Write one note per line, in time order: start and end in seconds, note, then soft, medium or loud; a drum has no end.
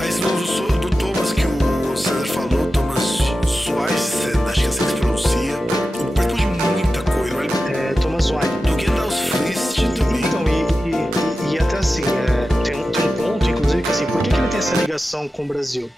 0.01 0.35 A1 medium
0.01 0.13 A3 medium
0.01 0.13 D#4 medium
0.01 0.13 F4 medium
0.01 0.14 C5 medium
0.01 closed hi-hat medium
0.01 tambourine soft
0.23 0.36 A3 loud
0.23 0.36 D#4 medium
0.23 0.36 F4 medium
0.23 0.36 C5 loud
0.23 snare medium
0.23 clap medium
0.23 closed hi-hat medium
0.23 tambourine medium
0.47 0.64 G1 medium
0.47 0.59 A3 medium
0.47 0.59 D#4 medium
0.47 0.59 F4 medium
0.47 0.59 C5 medium
0.47 closed hi-hat medium
0.47 tambourine medium
0.69 0.82 A3 medium
0.69 0.82 D#4 medium
0.69 0.82 F4 medium
0.69 0.82 C5 medium
0.69 kick medium
0.69 closed hi-hat medium
0.69 tambourine soft
0.82 0.86 A1 soft
0.91 1.09 A1 medium
0.91 1.04 A3 medium
0.91 1.04 D#4 medium
0.91 1.04 F4 medium
0.91 1.05 A4 medium
0.91 kick medium
0.91 closed hi-hat medium
0.91 tambourine soft
1.15 1.32 A1 medium
1.15 1.27 A3 medium
1.15 1.27 D#4 medium
1.15 1.28 F4 medium
1.15 1.28 C5 loud
1.15 snare loud
1.15 clap medium
1.15 closed hi-hat loud
1.15 tambourine medium
1.37 1.54 G1 medium
1.37 1.50 A3 medium
1.37 1.50 D#4 medium
1.37 1.50 F4 medium
1.37 1.50 C5 medium
1.37 kick medium
1.37 closed hi-hat medium
1.37 tambourine medium
1.60 1.86 F1 medium
1.60 1.73 A3 loud
1.60 1.73 D#4 loud
1.60 1.73 F4 medium
1.60 1.73 C5 loud
1.60 kick loud
1.60 closed hi-hat medium
1.60 tambourine medium
1.83 1.95 A3 medium
1.83 1.96 D#4 medium
1.83 1.96 F4 medium
1.83 1.96 C5 medium
1.83 closed hi-hat medium
1.93 2.06 G1 medium
2.04 2.22 F1 medium
2.04 2.18 A3 medium
2.04 2.18 D#4 loud
2.04 2.19 F4 medium
2.04 2.19 C5 loud
2.04 snare loud
2.04 clap medium
2.04 closed hi-hat medium
2.04 tambourine medium
2.28 2.46 F1 medium
2.28 2.41 A3 medium
2.28 2.41 D#4 medium
2.28 2.41 F4 medium
2.28 2.41 C5 medium
2.28 closed hi-hat medium
2.28 tambourine medium
2.51 2.68 F2 loud
2.51 2.63 A3 medium
2.51 2.64 D#4 medium
2.51 2.64 F4 medium
2.51 2.64 C5 medium
2.51 kick medium
2.51 closed hi-hat medium
2.51 tambourine soft
2.74 2.86 A3 medium
2.74 2.86 D#4 medium
2.74 2.87 F4 medium
2.74 2.87 C5 medium
2.74 2.96 F5 medium
2.74 kick medium
2.74 closed hi-hat medium
2.74 tambourine soft
2.96 3.14 A1 medium
2.96 3.08 A3 loud
2.96 3.09 D#4 medium
2.96 3.09 F4 medium
2.96 3.09 C5 loud
2.96 3.18 A5 medium
2.96 snare loud
2.96 clap medium
2.96 closed hi-hat loud
2.96 tambourine medium
3.19 3.54 A#1 medium
3.19 3.56 A#3 medium
3.19 3.57 F4 medium
3.19 3.57 A4 medium
3.19 3.26 C#5 medium
3.19 3.42 A#5 medium
3.19 kick medium
3.19 closed hi-hat medium
3.19 tambourine medium
3.26 3.60 D5 medium
3.43 kick loud
3.43 closed hi-hat medium
3.43 tambourine soft
3.66 4.00 A#1 medium
3.66 3.78 A#3 medium
3.66 3.78 F4 medium
3.66 3.78 A4 medium
3.66 3.78 D5 medium
3.66 closed hi-hat medium
3.88 4.00 A#3 loud
3.88 4.00 F4 loud
3.88 4.01 A4 medium
3.88 4.01 D5 loud
3.88 snare loud
3.88 clap medium
3.88 closed hi-hat medium
3.88 tambourine medium
4.10 4.28 D2 medium
4.10 4.22 A#3 medium
4.10 4.23 F4 medium
4.10 4.23 A4 medium
4.10 4.23 D5 medium
4.10 closed hi-hat medium
4.10 tambourine medium
4.34 4.46 A#3 medium
4.34 4.46 F4 medium
4.34 4.46 A4 medium
4.34 4.46 D5 medium
4.34 kick medium
4.34 closed hi-hat medium
4.34 tambourine soft
4.46 4.50 C2 soft
4.46 snare soft
4.56 4.74 C2 medium
4.56 4.68 A#3 medium
4.56 4.69 F4 medium
4.56 4.69 A4 medium
4.56 4.69 D5 medium
4.56 kick medium
4.56 closed hi-hat medium
4.56 tambourine soft
4.79 4.97 D2 medium
4.79 4.91 A#3 loud
4.79 4.91 F4 medium
4.79 4.91 A4 medium
4.79 4.92 D5 loud
4.79 snare loud
4.79 clap medium
4.79 closed hi-hat loud
4.79 tambourine medium
5.01 5.19 A1 medium
5.01 5.14 A#3 medium
5.01 5.14 F4 medium
5.01 5.14 A4 medium
5.01 5.14 D5 medium
5.01 kick medium
5.01 closed hi-hat medium
5.01 tambourine medium
5.23 5.42 A#1 medium
5.23 5.36 A#3 medium
5.23 5.36 F4 loud
5.23 5.36 A4 medium
5.23 5.37 C5 loud
5.23 kick medium
5.23 closed hi-hat medium
5.23 tambourine medium
5.47 5.59 A#3 medium
5.47 5.59 F4 medium
5.47 5.59 A4 medium
5.47 5.59 D5 medium
5.47 closed hi-hat medium
5.60 5.85 A#1 medium
5.70 5.77 F3 medium
5.70 5.77 A3 medium
5.70 5.82 A#3 medium
5.70 5.78 D4 medium
5.70 5.82 F4 medium
5.70 5.77 A4 medium
5.70 5.83 A4 medium
5.70 5.83 D5 loud
5.70 snare loud
5.70 clap medium
5.70 closed hi-hat medium
5.70 tambourine medium
5.93 6.18 C2 medium
5.93 6.05 A#3 medium
5.93 6.05 F4 medium
5.93 6.05 A4 medium
5.93 6.05 D5 medium
5.93 closed hi-hat medium
5.93 tambourine soft
6.15 6.33 A#2 medium
6.15 6.25 F3 medium
6.15 6.26 A3 medium
6.15 6.28 A#3 medium
6.15 6.26 D4 medium
6.15 6.28 F4 medium
6.15 6.26 A4 medium
6.15 6.28 A4 medium
6.15 6.28 F5 medium
6.15 kick medium
6.15 closed hi-hat medium
6.15 tambourine soft
6.37 6.56 F2 medium
6.37 6.47 F3 medium
6.37 6.47 A3 medium
6.37 6.50 A#3 medium
6.37 6.48 D4 medium
6.37 6.51 F4 medium
6.37 6.47 A4 medium
6.37 6.51 A4 medium
6.37 6.51 D5 medium
6.37 kick medium
6.37 closed hi-hat medium
6.37 tambourine medium
6.52 snare soft
6.59 6.78 G2 medium
6.59 6.93 F3 loud
6.59 6.93 A3 medium
6.59 6.73 A#3 loud
6.59 6.93 D4 medium
6.59 6.73 F4 medium
6.59 6.93 A4 loud
6.59 6.74 A4 medium
6.59 6.74 D5 loud
6.59 clap medium
6.59 closed hi-hat loud
6.59 tambourine medium
6.63 snare loud
6.84 7.01 G1 medium
6.84 6.96 A#3 medium
6.84 6.96 F4 medium
6.84 6.96 A4 medium
6.84 6.97 D5 medium
6.84 kick medium
6.84 closed hi-hat medium
6.84 tambourine medium
7.06 7.24 F1 medium
7.06 7.18 C4 loud
7.06 7.18 F4 medium
7.06 7.18 A4 loud
7.06 7.19 D#5 loud
7.06 kick loud
7.06 closed hi-hat medium
7.06 tambourine soft
7.28 7.76 A1 medium
7.28 7.41 C4 medium
7.28 7.41 F4 medium
7.28 7.41 A4 medium
7.28 7.41 D5 medium
7.28 closed hi-hat medium
7.50 7.63 C4 medium
7.50 7.63 F4 medium
7.50 7.63 A4 loud
7.50 7.64 D5 loud
7.50 snare medium
7.50 clap medium
7.50 closed hi-hat medium
7.50 tambourine medium
7.72 7.92 G1 medium
7.72 7.85 C4 medium
7.72 7.86 F4 medium
7.72 7.86 A4 medium
7.72 7.86 D#5 medium
7.72 closed hi-hat medium
7.72 tambourine medium
7.96 8.08 C4 medium
7.96 8.08 F4 medium
7.96 8.09 A4 medium
7.96 8.09 C5 medium
7.96 kick medium
7.96 closed hi-hat medium
7.96 tambourine soft
8.09 8.13 A1 soft
8.18 8.37 A1 medium
8.18 8.31 C4 medium
8.18 8.31 F4 medium
8.18 8.31 A4 medium
8.18 8.31 C5 medium
8.18 kick medium
8.18 closed hi-hat medium
8.18 tambourine soft
8.41 8.59 A1 medium
8.41 8.53 C4 loud
8.41 8.54 F4 medium
8.41 8.54 A4 medium
8.41 8.54 D#5 loud
8.41 snare loud
8.41 clap medium
8.41 closed hi-hat medium
8.41 tambourine medium
8.64 8.82 G1 medium
8.64 8.76 C4 medium
8.64 8.76 F4 medium
8.64 8.76 A4 medium
8.64 8.77 D#5 medium
8.64 kick medium
8.64 closed hi-hat medium
8.64 tambourine medium
8.86 9.05 F1 medium
8.86 8.99 C4 medium
8.86 8.99 F4 medium
8.86 9.00 A4 medium
8.86 8.99 D5 loud
8.86 kick loud
8.86 closed hi-hat medium
8.86 tambourine soft
9.09 9.21 C4 medium
9.09 9.22 F4 medium
9.09 9.22 A4 medium
9.09 9.22 F5 medium
9.09 closed hi-hat medium
9.09 tambourine soft
9.22 9.31 F1 medium
9.32 9.50 F1 medium
9.32 9.44 C4 loud
9.32 9.45 F4 medium
9.32 9.45 A4 medium
9.32 9.45 D#5 loud
9.32 snare loud
9.32 clap medium
9.32 closed hi-hat medium
9.32 tambourine medium
9.55 9.67 C4 medium
9.55 9.67 F4 medium
9.55 9.68 A4 medium
9.55 9.68 D#5 medium
9.55 closed hi-hat medium
9.55 tambourine medium
9.77 9.95 F2 medium
9.77 9.89 C4 medium
9.77 9.90 F4 medium
9.77 9.90 A4 medium
9.77 9.90 D#5 medium
9.77 kick medium
9.77 closed hi-hat medium
10.00 10.18 C2 medium
10.00 10.12 C4 medium
10.00 10.13 F4 medium
10.00 10.12 A4 medium
10.00 10.13 D#5 medium
10.00 kick medium
10.00 closed hi-hat medium
10.00 tambourine medium
10.13 snare soft
10.22 10.41 A1 medium
10.22 10.35 C4 loud
10.22 10.35 F4 medium
10.22 10.35 A4 medium
10.22 10.36 C5 loud
10.22 snare loud
10.22 clap medium
10.22 closed hi-hat loud
10.22 tambourine medium
10.45 10.80 A#1 medium
10.45 10.82 A#3 medium
10.45 10.83 F4 medium
10.45 10.83 A4 medium
10.45 10.83 D5 loud
10.45 kick medium
10.45 closed hi-hat medium
10.45 tambourine medium
10.68 kick medium
10.68 closed hi-hat medium
10.68 tambourine medium
10.91 11.25 A1 medium
10.91 11.03 A#3 medium
10.91 11.04 F4 medium
10.91 11.04 A4 medium
10.91 11.04 F5 medium
10.91 closed hi-hat medium
11.14 11.27 A#3 loud
11.14 11.27 F4 loud
11.14 11.27 A4 medium
11.14 11.27 D5 loud
11.14 snare medium
11.14 clap medium
11.14 closed hi-hat medium
11.14 tambourine medium
11.36 11.54 C2 medium
11.36 11.49 A#3 medium
11.36 11.49 F4 medium
11.36 11.49 A4 medium
11.36 11.49 D5 medium
11.36 closed hi-hat medium
11.36 tambourine medium
11.60 11.71 A#3 medium
11.60 11.72 F4 medium
11.60 11.72 A4 medium
11.60 11.72 C5 medium
11.60 kick medium
11.60 closed hi-hat medium
11.72 11.76 A#1 soft
11.72 snare soft
11.82 12.07 A#1 medium
11.82 11.94 A#3 medium
11.82 11.94 F4 medium
11.82 11.95 A4 medium
11.82 11.95 C5 medium
11.82 kick medium
11.82 closed hi-hat medium
11.82 tambourine medium
11.96 snare soft
12.04 12.22 C2 medium
12.04 12.17 A#3 medium
12.04 12.17 F4 medium
12.04 12.17 A4 medium
12.04 12.17 D5 loud
12.04 snare loud
12.04 clap medium
12.04 closed hi-hat loud
12.04 tambourine medium
12.27 12.44 A1 medium
12.27 12.39 A#3 medium
12.27 12.39 F4 medium
12.27 12.39 A4 medium
12.27 12.40 D5 medium
12.27 kick medium
12.27 closed hi-hat medium
12.27 tambourine medium
12.49 12.68 A#1 loud
12.49 12.61 A#3 loud
12.49 12.62 F4 medium
12.49 12.62 A4 medium
12.49 12.62 D5 loud
12.49 kick loud
12.49 closed hi-hat medium
12.49 tambourine soft
12.73 12.85 A#3 medium
12.73 12.85 F4 medium
12.73 12.85 A4 medium
12.73 12.85 D5 medium
12.73 closed hi-hat medium
12.73 tambourine soft
12.85 12.93 A#1 medium
12.95 13.20 C2 medium
12.95 13.03 F3 medium
12.95 13.03 A3 medium
12.95 13.07 A#3 loud
12.95 13.03 D4 medium
12.95 13.07 F4 loud
12.95 13.07 A4 medium
12.95 13.03 A4 medium
12.95 13.08 D5 loud
12.95 snare medium
12.95 clap medium
12.95 closed hi-hat medium
12.95 tambourine medium
13.17 13.35 A#1 medium
13.17 13.29 A#3 medium
13.17 13.29 F4 medium
13.17 13.30 A4 medium
13.17 13.30 D5 medium
13.17 closed hi-hat medium
13.17 tambourine medium
13.40 13.58 A#2 medium
13.40 13.51 F3 medium
13.40 13.50 A3 medium
13.40 13.52 A#3 medium
13.40 13.51 D4 medium
13.40 13.53 F4 medium
13.40 13.50 A4 medium
13.40 13.52 A4 medium
13.40 13.53 D5 medium
13.40 kick medium
13.40 closed hi-hat medium
13.40 tambourine soft
13.55 snare soft
13.63 13.80 F2 medium
13.63 13.73 F3 medium
13.63 13.73 A3 medium
13.63 13.75 A#3 medium
13.63 13.73 D4 medium
13.63 13.75 F4 medium
13.63 13.75 A4 medium
13.63 13.73 A4 medium
13.63 13.75 F5 medium
13.63 kick medium
13.63 closed hi-hat medium
13.63 tambourine soft
13.85 14.02 A#1 medium
13.85 14.18 F3 medium
13.85 14.18 A3 medium
13.85 13.97 A#3 medium
13.85 14.18 D4 medium
13.85 13.97 F4 medium
13.85 14.18 A4 medium
13.85 13.98 A4 medium
13.85 13.98 D5 loud
13.85 snare medium
13.85 clap medium
13.85 tambourine medium
14.08 14.25 G1 medium
14.08 14.20 A#3 medium
14.08 14.20 F4 medium
14.08 14.20 A4 medium
14.08 14.21 D5 medium
14.08 mid tom medium
14.08 tambourine medium
14.20 floor tom medium
14.30 14.48 F1 loud
14.30 14.63 A3 medium
14.30 14.86 A3 medium
14.30 14.43 C4 loud
14.30 14.63 D4 medium
14.30 14.86 D#4 medium
14.30 14.43 F4 medium
14.30 14.63 F4 loud
14.30 14.86 F4 medium
14.30 14.43 A4 loud
14.30 14.63 D5 loud
14.30 14.43 D#5 loud
14.30 kick loud
14.30 closed hi-hat medium
14.30 tambourine soft
14.53 14.65 C4 medium
14.53 14.65 F4 medium
14.53 14.66 A4 medium
14.53 14.66 D#5 medium
14.53 closed hi-hat medium
14.65 14.86 F1 medium
14.65 14.74 A3 medium
14.65 14.74 C4 medium
14.65 14.74 F4 medium
14.65 14.74 C5 medium
14.75 14.86 A3 medium
14.75 14.86 C4 medium
14.75 14.86 F4 medium
14.75 14.86 A4 medium
14.75 14.86 C5 medium
14.75 14.86 C5 loud
14.75 snare loud
14.75 clap medium
14.75 closed hi-hat loud
14.75 tambourine loud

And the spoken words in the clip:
do, do, do Thomas que o César falou, Thomas Zweisen, acho que é assim que se pronuncia. Participou de muita coisa. É, Thomas Wine. Do Gandalf Fist também. Então, e, e, e, até assim, é, tem, um, tem um ponto, inclusive, que assim, por que, que ele tem essa ligação com o Brasil?